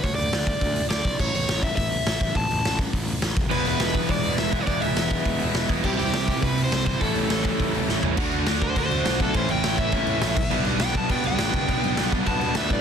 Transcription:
<<
  \new Staff \with { instrumentName = "Overdriven electric guitar" } { \time 4/4 \key e \mixolydian \tempo 4 = 206 cis''8 d''2~ d''8 d''4 | cis''8 cis''4 e''8 e''2 | a''4. r2 r8 | b'8 b'4. d''4 e''8. cis''16 |
d''8 e''2. r8 | g'8 g'4. b'8. c''8. c''8 | a'2. r4 | \key g \lydian r4. c''8 c''4. a'8 |
c''8 g''4 e''2~ e''8~ | e''8 r8 g''8 a''8 g''8 g''4.~ | g''4. r8 a''4 e''8 d''8 | }
  \new Staff \with { instrumentName = "Overdriven electric guitar" } { \time 4/4 \key e \mixolydian r1 | r1 | r1 | <e gis b e'>2.~ <e gis b e'>8 <e gis b e'>8 |
<e gis b e'>2.~ <e gis b e'>8 <e gis b e'>8 | <c e g c' e'>2.~ <c e g c' e'>8 <c e g c' e'>8 | <a, e g cis' e'>2.~ <a, e g cis' e'>8 <a, e g cis' e'>8 | \key g \lydian <d a d' fis'>4 <d a d' fis'>4 <d a d' fis'>4 <d a d' fis'>4 |
<a, e a cis' e'>4 <a, e a cis' e'>4 <a, e a cis' e'>4 <a, e a cis' e'>8 r8 | <b, g b d'>4 <b, g b d'>4 <b, g b d'>4 <b, g b d'>4 | <b, g b d'>4 <b, g b d'>4 <b, g b d'>4 <b, g b d'>4 | }
  \new Staff \with { instrumentName = "Overdriven electric guitar" } { \time 4/4 \key e \mixolydian r1 | r1 | r1 | <e gis b e'>1 |
<e gis b e'>1 | <c e g c' e'>1 | <a, e g cis' e'>1 | \key g \lydian <d a d' fis'>4 <d a d' fis'>4 <d a d' fis'>4 <d a d' fis'>4 |
<a, e a cis' e'>4 <a, e a cis' e'>4 <a, e a cis' e'>4 <a, e a cis' e'>8 r8 | <b, g b d'>4 <b, g b d'>4 <b, g b d'>4 <b, g b d'>4 | <b, g b d'>4 <b, g b d'>4 <b, g b d'>4 <b, g b d'>4 | }
  \new Staff \with { instrumentName = "Distorted electric guitar" } { \clef bass \time 4/4 \key e \mixolydian r1 | r1 | r1 | <e, b, e>2~ <e, b, e>8 <e, b, e>8 <e, b, e>4 |
<e, b, e>2~ <e, b, e>8 <e, b, e>8 <e, b, e>4 | <c g c'>2~ <c g c'>8 <c g c'>8 <c g c'>4 | <a, e a>2~ <a, e a>8 <a, e a>8 <a, e a>4 | \key g \lydian <d a d'>4 <d a d'>4 <d a d'>4 <d a d'>4 |
<a, e a>4 <a, e a>4 <a, e a>4 <a, e a>8 r8 | <g, d g>4 <g, d g>4 <g, d g>4 <g, d g>4 | <g, d g>4 <g, d g>4 <g, d g>4 <g, d g>4 | }
  \new Staff \with { instrumentName = "Picked electric bass" } { \clef bass \time 4/4 \key e \mixolydian d,8 d,8 d,4 d,4 d,8 b,,8 | a,,8 a,,8 a,,4 a,,4 a,,8 a,,8 | a,,8 a,,8 a,,4 a,,4 a,,8 e,,8 | e,,8 e,,8 e,,4 e,,4 e,,8 e,,8 |
e,,8 e,,8 e,,4 e,,4 e,,8 e,,8 | c,8 c,8 c,4 c,4 c,8 g,,8 | a,,8 a,,8 a,,4 a,,4 a,,8 a,,8 | \key g \lydian d,8 d,8 d,8 d,8 d8 d,8 b,,8 b,,8 |
a,,8 a,,8 a,,8 a,,8 a,,8 a,8 bes,,8 b,,8 | b,,8 b,,8 b,,8 b,,8 b,8 b,,8 a,,8 fis,,8 | b,,8 b,,8 b,,8 b,,8 b,,8 b,8 d,8 a,8 | }
  \new DrumStaff \with { instrumentName = "Drums" } \drummode { \time 4/4 <hho bd>8 hho8 <hho sn>8 <hho bd>8 <hho bd>8 hho8 <hho sn>8 <hho bd>8 | <cymc bd>8 hho8 <hho sn>8 <hho bd>8 <hho bd>8 hho8 <hho sn>8 <hho bd>8 | <hho bd>8 hho8 <hho sn>8 <hho bd>8 <hho bd>8 hho8 <hho sn>8 <hho bd>8 | cymc8 hho8 <hho sn>8 <hho bd>8 <hho bd>8 hho8 <hho sn>8 <hho bd>8 |
<hho bd>8 hho8 <hho sn>8 <hho bd>8 <hho bd>8 hho8 <hho sn>8 <hho bd>8 | <cymc bd>8 hho8 <hho sn>8 <hho bd>8 <hho bd>8 hho8 <hho sn>8 <hho bd>8 | <hho bd>8 hho8 <hho sn>8 <hho bd>8 <hho bd>8 hho8 sn8 tomfh8 | <cymc bd>8 cymc8 <cymc sn>8 <cymc bd>8 <cymc bd>8 cymc8 <cymc sn>8 <cymc bd>8 |
<cymc bd>8 cymc8 <cymc sn>8 <cymc bd>8 <cymc bd>8 cymc8 <cymc sn>8 <cymc bd>8 | cymc8 cymc8 <cymc sn>8 <cymc bd>8 <cymc bd>8 cymc8 <cymc sn>8 <cymc bd>8 | <cymc bd>8 cymc8 <cymc sn>8 <cymc bd>8 <cymc bd>8 cymc8 <cymc sn>8 <cymc bd>8 | }
>>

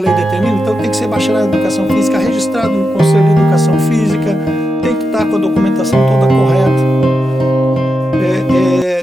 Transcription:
\new Staff \with { instrumentName = "Steel-string acoustic guitar" } { \time 4/4 \key aes \major \tempo 4 = 82 <aes, aes'>8 c'8 ees'8 c'8 ees'8 c'8 ees'8 c'8 | <ees g'>8 bes8 ees'8 bes8 ees'8 bes8 ees'8 bes8 | <c g'>8 c'8 ees'8 c'8 ees'8 c'8 ees'8 c'8 | }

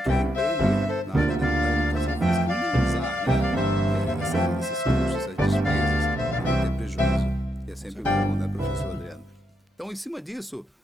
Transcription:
<<
  \new Staff \with { instrumentName = "Bandoneon" } { \time 4/4 \key c \major \tempo 4 = 113 <e'' g''>8 <c'' e''>4 <a' c''>8 <bes' d''>16 <c'' e''>16 <d'' f''>4 <c'' e''>16 <d'' f''>16 | <e'' g''>8 <d'' f''>4 <d'' f''>8 <e'' g''>16 <d'' f''>16 <c'' e''>4 <c'' e''>16 <d'' f''>16 | <e'' g''>8 <c'' e''>4 <a' c''>8 <b' d''>16 <c'' e''>16 <d'' f''>4 <c'' e''>16 <d'' f''>16 | <c'' e'' g''>8 r8 <c'' e'' g''>8 r4. <d'' f'' g''>8 r8 |
e''8 r2. r8 | }
  \new Staff \with { instrumentName = "Violin" } { \time 4/4 \key c \major g''8 e''4 c''8 d''16 e''16 f''4 e''16 f''16 | g''8 f''4 f''8 g''16 f''16 e''4 e''16 f''16 | g''8 e''4 c''8 d''16 e''16 f''4 e''16 f''16 | e''8 r8 e''8 r4. g''8 r8 |
e''8 r2. r8 | }
  \new Staff \with { instrumentName = "Grand piano" } { \clef bass \time 4/4 \key c \major << { <c, c g b e'>8 r8 <g,, g, c g b e'>8 r8 <d, d g bes f'>8 <d, d g bes f'>4. | <f, e f a c' f'>8 r8 <c, c e a c' f'>8 r8 <c, c e bes c' g'>8 <g,, g, e bes c' g'>4. | <f, e f a c' f'>8 r8 <c, c e a c' f'>8 r8 <g,, g, d a b g'>8 <d, d a b g'>4. | <c e g>8 r8 <c e g>8 r4. <d f g>8 r8 |
<c, c' e' b'>8 r2. r8 | } \\ { r1 | r2. r8 r32 d,32 ees,32 e,32 | r2. r8 r32 a,,32 bes,,32 b,,32 | r1 |
r1 | } >> }
  \new Staff \with { instrumentName = "Double bass" } { \clef bass \time 4/4 \key c \major c,8 r8 g,,8 r8 d,8 d,4. | f,8 r8 c,8 r8 c,8 g,,4 ees,8 | f,8 r8 c,8 r8 g,,8 d,4 bes,,8 | c,8 r8 c,8 r4. g,,8 r8 |
c,8 r2. r8 | }
>>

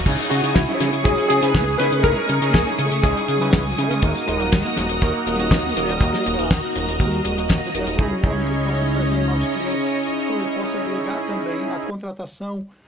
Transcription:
<<
  \new Staff \with { instrumentName = "String machine" } { \time 4/4 \key cis \dorian \tempo 4 = 121 << { dis'''1~ | dis'''1~ | dis'''1~ | dis'''1 |
<cis' cis'' dis''>1~ | <cis' cis'' dis''>1 | } \\ { <gis' cis'''>1~ | <gis' cis'''>1 | <fis' dis'' ais''>1~ | <fis' dis'' ais''>1 |
r1 | r1 | } >> }
  \new Staff \with { instrumentName = "Electric grand piano" } { \time 4/4 \key cis \dorian r8 fis'8 e'4 gis'8 gis'4 b'8 | ais'4 gis'4 gis'4. r8 | r1 | r1 |
r1 | r1 | }
  \new Staff \with { instrumentName = "Analog polysynth" } { \time 4/4 \key cis \dorian <cis' dis' e' gis'>8. <cis' dis' e' gis'>16 r16 <cis' dis' e' gis'>8 r16 <cis' dis' e' gis'>8. <cis' dis' e' b'>8 r16 <cis' dis' e' gis'>16 r16 | <cis' dis' e' gis'>8. <cis' dis' e' gis'>16 r16 <cis' dis' e' gis'>8 r16 <cis' dis' e' gis'>8. <cis' dis' e' b'>8 r16 <cis' dis' e' gis'>16 r16 | <ais dis' fis' ais'>8. <ais dis' fis' ais'>16 r16 <ais dis' fis' ais'>8 r16 <ais dis' fis' ais'>8. <ais dis' fis' dis''>8 r16 <ais dis' fis' ais'>16 r16 | <ais dis' fis' ais'>8. <ais dis' fis' ais'>16 r16 <ais dis' fis' ais'>8 r16 <ais dis' fis' ais'>8. <ais dis' fis' dis''>8 r16 <ais dis' fis' ais'>16 r16 |
<cis' dis' e' gis'>16 r16 <cis' dis' e' gis'>2.~ <cis' dis' e' gis'>8~ | <cis' dis' e' gis'>1 | }
  \new Staff \with { instrumentName = "Analog synth bass" } { \clef bass \time 4/4 \key cis \dorian cis,16 r16 cis16 cis16 cis,16 r16 cis16 cis16 cis,16 r16 cis16 cis16 cis,8 cis16 cis16 | cis,16 r16 cis16 cis16 cis,16 r16 cis16 cis16 cis,16 r16 cis16 cis16 cis,8 cis16 cis16 | dis,16 r16 dis,,16 dis,,16 dis,16 r16 dis,,16 dis,,16 dis,16 r16 dis,,16 dis,,16 dis,8 dis,,16 dis,,16 | dis,16 r16 dis,,16 dis,,16 dis,16 r16 dis,,16 dis,,16 dis,8 dis,,16 dis,,16 dis,16 r16 dis,,16 dis,,16 |
cis,16 r16 cis,2~ cis,8 r4 | r1 | }
  \new DrumStaff \with { instrumentName = "Drums" } \drummode { \time 4/4 <cymc hh bd>16 hh16 hh16 hh16 <hh bd sn>16 hh16 <hh sn>16 hh16 <hh bd>16 hh16 hh16 hh16 <hh bd sn>8 hh16 hh16 | <hh bd>16 hh16 hh16 hh16 <hh bd sn>16 hh16 hh16 hh16 <hh bd>16 hh16 hh16 hh16 <hh bd sn>8 hh16 hh16 | <hh bd>16 hh16 hh16 hh16 <hh bd sn>16 hh16 <hh sn>16 hh16 <hh bd>16 hh16 hh16 hh16 <hh bd sn>8 hh16 hh16 | <hh bd>16 <hh sn>16 hh16 hh16 <hh bd sn>16 hh16 hh16 hh16 <hh bd>16 hh16 hh16 hh16 <hh bd sn>8 hh16 hh16 |
bd8 bd8 r4 r4 r4 | r4 r4 r4 r4 | }
>>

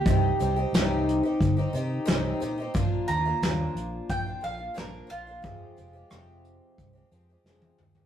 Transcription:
<<
  \new Staff \with { instrumentName = "Mandolin" } { \time 4/4 \key c \minor \tempo 4 = 89 g'4. r2 r8 | r8 bes''4. g''8 f''8 bes'8 f'8~ | f'2~ f'8 r4. | }
  \new Staff \with { instrumentName = "Twelve-string acoustic guitar" } { \time 4/4 \key c \minor <c ees c' ees' g'>8 <ees c' ees' g'>16 <c' ees' g'>16 <c ees c' ees' g'>8. <c' ees' g'>8 <c' ees' g'>16 <ees c' ees' g'>8 <c ees c' ees' g'>8 <ees c' ees' g'>16 <c' ees' g'>16 | <bes, f bes d' f'>8 <f bes d' f'>16 <bes d' f'>16 <bes, f bes d' f'>4~ <bes, f bes d' f'>16 <bes d' f'>16 <f bes d' f'>16 <bes d' f'>16 <bes, f bes d' f'>8 <f bes d' f'>16 <bes d' f'>16 | <f, c f aes c' g'>8 <f aes c' g'>16 <f aes c' g'>16 <f, c f aes c' g'>4~ <f, c f aes c' g'>16 <f aes c' g'>16 <f aes c' g'>16 <f aes c' g'>16 <f, c f aes c' g'>8 <f aes c' g'>16 <f aes c' g'>16 | }
  \new Staff \with { instrumentName = "Fingered electric bass" } { \clef bass \time 4/4 \key c \minor c,8 c,8 c,4 g,,8 c8 c,8 bes,8 | bes,,8 ees,8 ees,8 bes,,8 bes,,8 bes,,8 bes,,8 bes,,8 | f,,8 f,,8 f,,4 c,8 f,8 f,,8 ees,8 | }
  \new DrumStaff \with { instrumentName = "Drums" } \drummode { \time 4/4 <hh bd>8 hh8 <hh sn>8 hh8 <hh bd>8 hh8 <hh sn>8 hh8 | <hh bd>8 hh8 <hh sn>8 hh8 <hh bd>8 hh8 <hh sn>8 hh8 | <hh bd>8 hh8 <hh ss>8 hh8 <hh bd>8 hh8 sn16 tommh16 toml16 tomfh16 | }
>>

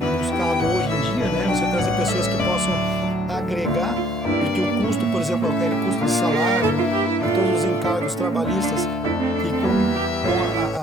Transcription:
<<
  \new Staff \with { instrumentName = "Violin" } { \time 2/4 \key d \major \tempo 4 = 100 b'8 g''8 fis''8 e''8 | b'8 g''8 fis''8 e''8 | d''4 r4 | \key d \minor r4 d''4 |
cis''4 a'8 g'8 | f'4 e'4 | a'4. r8 | f'4 a'4 |
e''2 | }
  \new Staff \with { instrumentName = "Violin" } { \time 2/4 \key d \major e'4 cis'4 | d'4 cis'4 | d'4. r8 | \key d \minor f''4 d''4 |
e''4 e''4 | f''4 e''4 | d''4 cis''8 r8 | a'4 a'4 |
g'4 cis''4 | }
  \new Staff \with { instrumentName = "Cello" } { \time 2/4 \key d \major b4 a4 | fis4 g4 | fis4. r8 | \key d \minor a8 f'8 e'16 c'16 d'16 bes16 |
cis'16 bes16 a16 bes16 cis'4 | d'8 bes'8 a'16 f'16 g'16 e'16 | f'4 e'16 d'16 cis'16 bes16 | a16 d'16 f'8 e'16 c'16 d'16 c'16 |
bes8 g'8 f'8 e'8 | }
  \new Staff \with { instrumentName = "Grand piano" } { \time 2/4 \key d \major e,8 <e' g'>8 a,,8 <e' a'>8 | b,,8 <d' fis'>8 a,,8 <cis' a'>8 | d,8 a,8 fis8 a'8 | \key d \minor <d, a f' d''>4 <g, bes g' d''>4 |
a,4 <a e' a'>4 | <bes, bes d' f'>4 <g, bes e'>4 | <a, a d' a'>4 <a, a cis' a'>4 | <d, a d' a'>4 <f, a d' a'>4 |
<e, g e' bes'>4 <a,, a cis' a'>4 | }
>>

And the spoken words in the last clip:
buscado hoje em dia, né? Você trazer pessoas que possam agregar e que o custo, por exemplo, aquele custo de salário e todos os encargos trabalhistas, que com, com a,